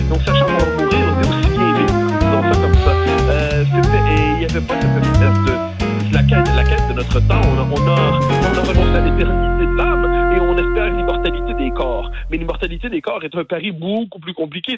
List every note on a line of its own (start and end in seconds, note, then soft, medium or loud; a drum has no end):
0.00 0.26 C2 medium
0.00 0.11 F3 soft
0.00 0.12 G#3 medium
0.00 0.12 C#4 medium
0.14 ride soft
0.27 0.45 C#2 medium
0.27 0.49 C#5 medium
0.27 0.51 C#5 medium
0.27 kick soft
0.27 ride medium
0.46 0.58 F3 medium
0.46 0.58 G#3 medium
0.46 0.59 C#4 medium
0.46 0.60 C5 medium
0.46 0.65 C5 medium
0.46 muted upright bass stroke soft
0.58 0.91 D#2 medium
0.58 0.76 A#4 medium
0.58 kick soft
0.58 hi-hat pedal medium
0.58 ride medium
0.63 0.79 A#4 medium
0.77 0.94 G4 medium
0.77 0.97 G4 medium
0.77 ride soft
0.91 1.23 F2 medium
0.91 1.40 D#3 soft
0.91 1.40 G#3 medium
0.91 1.41 C4 soft
0.91 1.12 G#4 medium
0.91 kick soft
0.91 ride medium
0.95 1.13 G#4 medium
1.12 1.26 C4 medium
1.12 1.27 C4 medium
1.23 1.55 C3 medium
1.23 1.47 D#4 medium
1.23 kick soft
1.23 snare soft
1.23 hi-hat pedal medium
1.23 ride medium
1.43 1.58 G4 medium
1.43 1.59 G4 medium
1.43 kick medium
1.43 ride medium
1.55 1.87 A#2 medium
1.55 1.76 G#4 medium
1.55 1.79 G#4 medium
1.55 kick soft
1.75 1.87 F3 medium
1.75 1.87 G#3 medium
1.75 1.87 C#4 medium
1.75 1.90 G4 medium
1.75 1.93 G4 medium
1.88 2.20 G#2 medium
1.88 2.08 F4 medium
1.88 2.10 F4 medium
1.88 kick soft
1.88 hi-hat pedal medium
1.88 ride medium
2.09 2.21 D#4 medium
2.09 2.24 D#4 medium
2.09 ride soft
2.19 2.52 G2 medium
2.19 2.70 E3 medium
2.19 2.70 A#3 medium
2.19 2.70 C#4 medium
2.19 2.40 E4 medium
2.19 2.42 E4 medium
2.19 kick soft
2.19 ride medium
2.41 2.55 F4 medium
2.41 2.57 F4 medium
2.53 2.85 F2 medium
2.53 2.74 G4 medium
2.53 kick soft
2.53 hi-hat pedal medium
2.53 ride medium
2.73 3.41 G4 medium
2.73 3.42 G4 medium
2.73 kick medium
2.73 crash medium
2.85 3.17 E2 medium
3.06 3.18 E3 medium
3.06 3.18 A#3 medium
3.06 3.18 C#4 medium
3.06 snare soft
3.18 3.50 C2 medium
3.18 kick soft
3.18 hi-hat pedal medium
3.18 ride medium
3.30 snare soft
3.39 snare soft
3.39 ride soft
3.50 3.83 C#2 medium
3.50 kick soft
3.50 ride medium
3.71 3.88 F4 medium
3.71 3.87 F5 medium
3.83 4.15 G#1 medium
3.83 4.38 G#4 medium
3.83 4.37 G#5 medium
3.83 kick soft
3.83 hi-hat pedal medium
3.83 ride medium
4.16 4.48 A#1 medium
4.16 kick soft
4.16 ride medium
4.49 4.68 D#2 medium
4.49 kick soft
4.49 hi-hat pedal medium
4.49 ride medium
4.69 5.12 E3 medium
4.69 5.13 A#3 medium
4.69 5.13 C#4 medium
4.69 muted upright bass stroke soft
4.69 ride soft
4.81 5.13 C2 medium
4.81 kick soft
4.81 ride medium
5.01 5.18 D#4 medium
5.01 5.16 D#5 medium
5.01 snare medium
5.14 5.46 G2 medium
5.14 5.68 E4 medium
5.14 5.67 E5 medium
5.14 kick soft
5.14 hi-hat pedal medium
5.14 ride medium
5.35 ride soft
5.47 5.79 F#2 medium
5.47 kick soft
5.47 ride medium
5.80 6.11 G#2 medium
5.80 5.98 F#3 soft
5.80 5.98 A#3 soft
5.80 5.98 E4 soft
5.80 5.99 G#4 medium
5.80 kick soft
5.80 hi-hat pedal medium
5.80 ride medium
6.00 ride soft
6.12 6.44 C#2 medium
6.12 kick soft
6.12 ride medium
6.31 6.46 F5 medium
6.36 6.48 F4 medium
6.45 6.77 C2 medium
6.45 6.99 G#4 medium
6.45 6.98 G#5 medium
6.45 kick soft
6.45 hi-hat pedal medium
6.45 ride medium
6.66 ride soft
6.78 7.10 A#1 medium
6.78 kick soft
6.78 ride medium
6.99 snare soft
7.11 7.42 G#1 medium
7.11 kick soft
7.11 hi-hat pedal medium
7.11 ride medium
7.31 7.74 E3 medium
7.31 7.74 A#3 medium
7.31 7.74 C#4 medium
7.43 7.75 C2 medium
7.43 kick soft
7.43 ride medium
7.76 8.08 C#2 medium
7.76 8.32 C5 medium
7.76 8.32 C6 medium
7.76 kick soft
7.76 hi-hat pedal medium
7.76 ride medium
7.96 8.08 F#3 medium
7.96 8.08 A#3 medium
7.96 8.08 E4 medium
7.96 8.08 G#4 medium
7.96 ride soft
8.09 8.40 F#1 medium
8.09 mid tom soft
8.20 snare soft
8.29 8.69 F#3 medium
8.29 8.72 A#3 medium
8.29 8.72 E4 medium
8.29 8.72 G#4 medium
8.29 8.42 G#4 medium
8.29 8.42 G#5 medium
8.29 snare medium
8.41 8.73 A#1 medium
8.41 8.61 F#5 medium
8.41 snare medium
8.41 hi-hat pedal medium
8.46 8.56 F#4 medium
8.52 snare medium
8.63 snare medium
8.70 12.83 F3 soft
8.74 12.81 F1 medium
8.74 12.86 C4 medium
8.74 12.12 F4 medium
8.74 12.12 F5 medium
8.74 kick soft
8.74 crash medium
8.78 12.87 D#4 soft
8.78 12.89 G#4 medium
8.95 cymbal swell soft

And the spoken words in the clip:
Donc sachant qu'on va mourir, on se dit aussi bien vivre, disons ça comme ça. Euh, c'était et il n'y avait pas cette espèce de parce que c'est la quête, la quête de notre temps. On a on a on a renoncé à l'éternité de l'âme et on espère l'immortalité des corps. Mais l'immortalité des corps est un pari beaucoup plus compliqué.